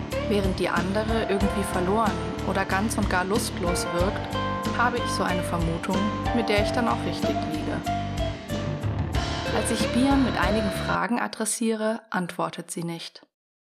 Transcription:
Already playing: D2 A2 D3 A3 F4 D5
0.11 D1 D5, ride, shaker
0.44 kick, ride, shaker
0.76 D1, snare, ride, shaker
1.08 D2 A2 D3 A3 F4, kick, ride, shaker
1.40 D1 D2 A2 D3 A3 F4 C5, kick, ride, shaker
1.72 D1, ride, shaker
2.05 D1, snare, ride, shaker
2.09 A4
2.37 D1, ride, shaker
2.69 D1, ride, shaker
3.02 kick, ride, shaker
3.34 D1, snare, ride, shaker
3.66 D2 A2 D3 A3 F4 A#4, kick, ride, shaker
3.86 C5
3.98 G1 G2 D3 G3 A#3 D4 G4 D5, kick, ride, shaker
4.31 G1 C5, ride, shaker
4.63 G1, snare, ride, shaker
4.96 G1 C5, ride, shaker
5.28 G1 D5, ride, shaker
5.59 kick, ride, shaker
5.90 G1, snare, ride, shaker
5.95 C5
6.24 G3 A#3 D4 G4 D5, kick, ride, shaker
6.28 G2 D3
6.56 G1 G2 D3 G3 A#3 D4, kick, ride, shaker
6.60 G4 E5
6.87 G1, ride, shaker
7.19 G1, ride, shaker
7.23 F5, snare
7.52 G1, ride, shaker
7.70 E5
7.84 G1 F5, ride, shaker
8.17 E5, kick, ride, shaker
8.49 G1 D5, snare, shaker
8.66 high tom
8.81 D1, mid tom, shaker
8.99 floor tom
9.13 D1 D2 A2 D3 A3 F4, kick, crash, shaker
9.46 D1 C5, crash, shaker
9.53 A#4
9.60 C5
9.79 D1 D5, snare, crash, shaker
10.10 D1 D2 A2 D3 A3 F4, kick, crash, shaker
10.25 C5
10.42 D1 E5, kick, crash, shaker
10.75 D2, crash

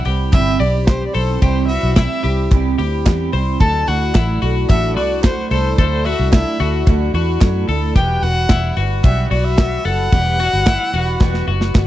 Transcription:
0.05 C2 G3 C4 E4 G4, open hi-hat
0.32 G1 C3 E3 G3 C4 E4 E5, kick, clap, hi-hat pedal, ride
0.59 B1 G3 C4 E4 G4 D5, open hi-hat
0.87 E3 G3 C4 E4 C5, kick, snare, clap, hi-hat pedal, ride
1.07 D5
1.14 B1 C4 E4 A4 C5, open hi-hat
1.18 G3
1.42 C2 C3 E3 G3 C4 E4 G4 C5, kick, hi-hat pedal, ride
1.68 G3 C4 E4 F#4 E5, open hi-hat
1.83 B1
1.96 E3 G3 C4 E4 E5, kick, snare, clap, hi-hat pedal, ride
2.23 C2 G3 C4 E4 G4, open hi-hat
2.51 C2 C3 E3 G3 C4 E4, kick, clap, hi-hat pedal, ride
2.78 D2 G3 C4 E4 G4, open hi-hat
3.05 E2 E3 G3 C4 E4, kick, snare, clap, hi-hat pedal, ride
3.32 C2 G3 C4 E4 C5, open hi-hat
3.60 D2 D3 F#3 A3 D4 E4 A4 A5, kick, hi-hat pedal, ride
3.86 D2 A3 D4 E4 F#4 F#5, open hi-hat
4.15 A1 F#3 A3 D4 E4, kick, snare, clap, hi-hat pedal, ride
4.42 B1 A3 D4 E4 F#4, open hi-hat
4.69 A1 D3 F#3 A3 D4 E4 E5, kick, clap, hi-hat pedal, ride
4.96 C2 A3 D4 E4 F#4 D5, open hi-hat
5.23 F#3 A3 D4 E4 C5, kick, snare, clap, hi-hat pedal, ride
5.51 C2 A3 D4 E4 A4 C5, open hi-hat
5.78 D2 D3 F#3 A3 D4 E4 A4 C5, kick, hi-hat pedal, ride
6.05 A3 D4 E4 F#4 E5, open hi-hat
6.20 C2
6.32 F#3 A3 D4 E4 E5, kick, snare, clap, hi-hat pedal, ride
6.60 D2 A3 D4 E4 F#4, open hi-hat
6.87 D2 D3 F#3 A3 D4 E4, kick, clap, hi-hat pedal, ride
7.14 E2 A3 D4 E4 F#4, open hi-hat
7.41 F#2 F#3 A3 D4 E4, kick, snare, clap, hi-hat pedal, ride
7.68 D2 A3 D4 E4 A4, open hi-hat
7.96 E1 E2 B2 E3 G3 B3 F#4 G4 G5, kick, hi-hat pedal, ride
8.22 E1 E3 G3 B3 F#4 F#5, open hi-hat
8.49 E1 E3 G3 B3 E4 F#4, kick, snare, clap, hi-hat pedal, ride
8.77 G1 E3 G3 B3 F#4, open hi-hat
9.04 B1 E2 B2 E3 G3 B3 F#4 E5, kick, clap, hi-hat pedal, ride
9.31 B1 E3 G3 B3 F#4 D5, open hi-hat
9.45 E5
9.58 E3 G3 B3 F#4, kick, snare, clap, hi-hat pedal, ride
9.85 F#1 E3 G3 B3 F#4 A4 F#5, open hi-hat
10.12 E1 E2 B2 E3 G3 B3 F#4 G4, kick, hi-hat pedal, ride
10.39 E3 G3 B3 F#4, open hi-hat
10.53 G1
10.66 E3 G3 B3 E4 F#4, kick, snare, clap, hi-hat pedal, ride
10.93 E1 E3 G3 B3 F#4, open hi-hat
11.20 E1 E2 B2 E3 G3 B3 F#4, kick, snare, clap
11.34 snare
11.47 F#1 E3 G3 B3 F#4
11.61 snare
11.75 G1 E3 G3 B3 F#4, kick, snare, clap

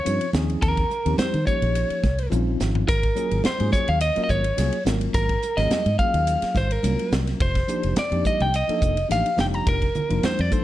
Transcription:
Already playing: C#5
0.05 G2 F3 C4 C#4 D#4 F4, hi-hat pedal, ride
0.21 ride
0.33 D#2 F3 C4 C#4 D#4 G#4, snare, hi-hat pedal, high conga
0.50 ride
0.62 D#2 A#4, kick, hi-hat pedal, ride, muted conga
0.77 kick, ride
0.90 hi-hat pedal, muted conga
1.05 D#2 F3 C4 C#4 D#4 G4, ride
1.18 C5, muted fingered electric bass stroke, snare, hi-hat pedal, ride, muted conga, high conga
1.34 D#3, ride
1.46 F3 A#3 C#4 D#4 G4 C#5, kick, hi-hat pedal
1.62 A#1, ride
1.75 hi-hat pedal, ride
1.90 ride
2.03 C2, kick, snare, hi-hat pedal, muted conga, high conga, low conga
2.18 ride
2.30 A#1 F3 C4 C#4 D#4 F4, hi-hat pedal, high tom, high conga
2.60 G#1, snare, hi-hat pedal
2.75 floor tom
2.88 G#1 A#4, kick, hi-hat pedal, ride, muted conga
3.03 kick, ride
3.15 F#3 A#3 C#4 F4 G#4, hi-hat pedal, muted conga
3.31 G#1, ride
3.44 C5, snare, hi-hat pedal, ride, muted conga, high conga
3.59 G#2 F#3 A#3 C#4 F4 G#4, ride
3.72 C#5, kick, hi-hat pedal, high conga
3.88 D#2 F5, ride
4.01 D#5, hi-hat pedal, ride
4.16 F#3 A#3 C#4 F4 A#4, muted fingered electric bass stroke, ride
4.24 D#5
4.29 G#1 C#5, kick, hi-hat pedal, muted conga
4.44 ride
4.57 C2 F#3 A#3 C#4 F4 G#4, snare, hi-hat pedal, ride
4.72 ride
4.85 G#1 F#3 A#3 C#4 F4 A#4, snare, hi-hat pedal, high conga
5.01 ride
5.14 G#1 A#4, kick, hi-hat pedal, ride, muted conga
5.29 kick, ride
5.42 hi-hat pedal, muted conga
5.57 G#1 F#3 A#3 C#4 F4 G#4 D#5, snare, ride
5.71 snare, hi-hat pedal, ride, muted conga, high conga
5.86 G#2, ride
5.99 F#3 A#3 C#4 F4 G#4 F5, kick, hi-hat pedal
6.14 D#2, ride
6.27 hi-hat pedal, ride
6.42 muted fingered electric bass stroke, snare, ride
6.55 G#1 C5, kick, snare, hi-hat pedal, high conga, low conga
6.71 A#4, ride
6.83 C2 F#3 A#3 C#4 F4 A#4, hi-hat pedal, ride, high conga
6.99 ride
7.12 C2, snare, hi-hat pedal
7.27 snare, ride
7.40 F1 C5, kick, hi-hat pedal, ride, muted conga
7.55 kick, snare, ride
7.68 F3 A#3 D4 D#4 G4, hi-hat pedal, muted conga
7.83 F1, ride
7.96 D5, muted fingered electric bass stroke, snare, hi-hat pedal, ride, muted conga, high conga
8.11 F2 F3 A#3 D4 D#4 G4, ride
8.25 D#5, kick, hi-hat pedal, high conga
8.40 C2 G5, ride
8.54 D#5, hi-hat pedal, ride
8.68 F3 A#3 D4 D#4 A4, muted fingered electric bass stroke, ride
8.82 F1, kick, hi-hat pedal, muted conga
8.97 ride
9.09 A1 F3 A#3 D4 D#4 G4 F5, snare, hi-hat pedal, ride
9.26 ride
9.37 F1 F3 A#3 D4 D#4 G4 G5, snare, hi-hat pedal, high conga
9.54 A#5, ride
9.67 F1 A#4, kick, hi-hat pedal, ride, muted conga
9.82 kick, ride
9.95 hi-hat pedal, muted conga, low conga
10.09 F1 F3 A#3 D4 D#4 F4, ride
10.23 C5, snare, hi-hat pedal, ride, muted conga, high conga
10.39 F2 D5, ride
10.50 F3 A#3 D4 D#4 A4 C5, kick, hi-hat pedal

